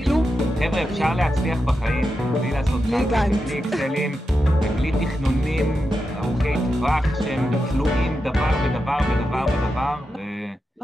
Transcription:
<<
  \new Staff \with { instrumentName = "Clean electric guitar" } { \time 4/4 \key b \minor \tempo 4 = 92 r8 <d' a' cis''>16 r4 <d' a' d''>16 r8. <d' a' cis''>16 r8 <d' a' d''>16 r16 | r8 <d' a' cis''>16 r4 <d' a' d''>16 r8. <d' a' cis''>16 r8 <d' a' d''>16 r16 | r8 <d' a' cis''>16 r4 <d' a' d''>16 r8. <d' a' cis''>16 r8 <d' a' d''>16 r16 | <d' a' d''>8 r16 <d' a' cis''>16 <d' a' cis''>8 r16 <d' a' d''>8 r16 <d' a' d''>8 r4 | }
  \new Staff \with { instrumentName = "Horn section" } { \time 4/4 \key b \minor r1 | r1 | r1 | <d' fis' a'>8 r16 <d' fis' a'>16 <d' fis' a'>8 r16 <d' fis' a'>8 r16 <d' fis' a'>8 r4 | }
  \new Staff \with { instrumentName = "Clean electric guitar" } { \clef bass \time 4/4 \key b \minor b16 r16 a16 r8. a16 r16 fis16 r8 e16 r8 fis16 r16 | b16 r16 a16 r8. a16 r16 fis16 r8 e16 r8 fis16 r16 | b16 r16 a16 r8. a16 r16 fis16 r8 e16 r8 fis16 r16 | r1 | }
  \new Staff \with { instrumentName = "Analog synth bass" } { \clef bass \time 4/4 \key b \minor b,,8. a,,16 r16 b,,16 b,,16 r16 b,,8 r8. b,16 r16 a,,16 | r8 b,,16 r4. r16 d,8 a,,16 r16 a,,16 r16 | b,,8. a,,16 r16 b,,16 b,,16 r16 b,,8 r8. b,16 r16 a,,16 | b,,8 r16 b,,16 b,,8 r16 b,,8 r16 b,,8 r4 | }
  \new DrumStaff \with { instrumentName = "Drums" } \drummode { \time 4/4 <hh bd>16 <hh sn>16 hh16 hh16 sn16 hh16 hh16 <hh bd>16 hh16 hh16 <hh bd>16 <hh bd>16 sn16 hh16 hho16 hh16 | <hh bd>16 <hh sn>16 hh16 <hh bd>16 sn16 hh16 hh16 hh16 hh16 hh16 <hh bd>16 hh16 sn16 <hh bd>16 hho16 hh16 | <hh bd>16 <hh sn>16 hh16 hh16 sn16 hh16 hh16 <hh bd>16 hh16 hh16 <hh bd>16 <hh bd>16 sn16 hh16 hho16 hh16 | <cymc bd sn>8. <bd sn>16 <bd sn>8. <bd sn>16 r8 <cymc bd sn>8 r4 | }
>>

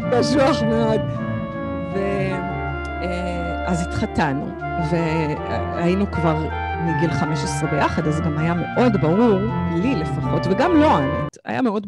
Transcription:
<<
  \new Staff \with { instrumentName = "Pipe organ" } { \time 6/8 \key d \minor \tempo 4. = 53 << { d''4. cis''4. | f''2~ f''8 r8 | f''8 e''8 d''8 e''8 f''8 g''8 | a''16 f''16 e''16 g''16 f''16 e''16 r16 e''16 f''16 g''16 f''16 e''16 |
e''4. d''4. | } \\ { d'4. e'8 cis'8 f'8 | a'16 g'16 f'16 e'16 d'16 c'16 d'16 e'16 f'16 g'16 f'16 e'16 | f'16 a'16 bes'16 a'16 g'16 f'16 e'8 bes'8 a'16 g'16 | a'8 bes'8 cis''8 d''4. |
b'8 a'8 g'8 a'8 b'8 c''8 | } >> }
  \new Staff \with { instrumentName = "Pipe organ" } { \clef bass \time 6/8 \key d \minor <bes,, bes,>16 <d, d>16 <e, e>16 <d, d>16 <c, c>16 <bes,, bes,>16 <a,, a,>8 <e, e>8 <d, d>16 <cis, cis>16 | <d, d>2~ <d, d>8 r8 | <d, d>8 <e, e>8 <f, f>8 <e, e>4. | <cis, cis>8 <d, d>8 <e, e>8 <f, f>8 <bes,, bes,>8 <c, c>8 |
<c, c>16 <e, e>16 <f, f>16 <e, e>16 <d, d>16 <c, c>16 <b,, b,>8 <f, f>8 <e, e>16 <d, d>16 | }
>>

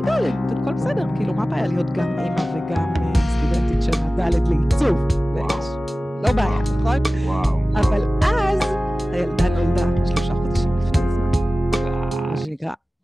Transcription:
<<
  \new Staff \with { instrumentName = "Grand piano" } { \time 4/4 \key bes \minor \tempo 4 = 77 << { r2 r8 ees''16 f''16 ges''8 aes''8 | r1 | r2 r8 ees''8 aes''4 | r1 | } \\ { c,8 c8 ees4 c'8 ges8 c8 ges8 | bes2 <aes' bes' des''>4 <aes' bes' des''>4 | aes2 <ges' aes' c''>4 <ges' aes' c''>4 | f2 <f' aes' c''>4 <f' aes' c''>4 | } >> }
  \new Staff \with { instrumentName = "Nylon-string guitar" } { \time 4/4 \key bes \minor r1 | r1 | r1 | <f, aes'>8 c'8 aes'8 c'8 f8 aes'8 c'8 aes'8 | }
  \new Staff \with { instrumentName = "Analog synth pad" } { \time 4/4 \key bes \minor << { c''1 | aes'1 | aes'1~ | aes'1 | } \\ { <c ges ees'>1 | <des bes f'>1 | <c ges ees'>1 | <c aes f'>1 | } >> }
  \new Staff \with { instrumentName = "Fretless electric bass" } { \clef bass \time 4/4 \key bes \minor r1 | bes,,8. aes,,8. bes,,2 r8 | aes,,8. c,8. aes,,8 aes,,2 | f,,8. ges,,8. f,,8 f,,4. r8 | }
  \new DrumStaff \with { instrumentName = "Drums" } \drummode { \time 4/4 r4 r4 r4 sn8 toml16 tomfh16 | <cymc hh bd>8 hh8 <hh ss>8 hh8 <hh bd>8 <hh bd>8 <hh ss>8 hh8 | <hh bd>8 hh8 <hh ss>8 hh8 <hh bd>8 <hh bd>8 <hh ss>8 hh8 | <hh bd>8 hh8 <hh ss>8 hh8 <hh bd>8 <hh bd>8 <hh ss>8 hh8 | }
>>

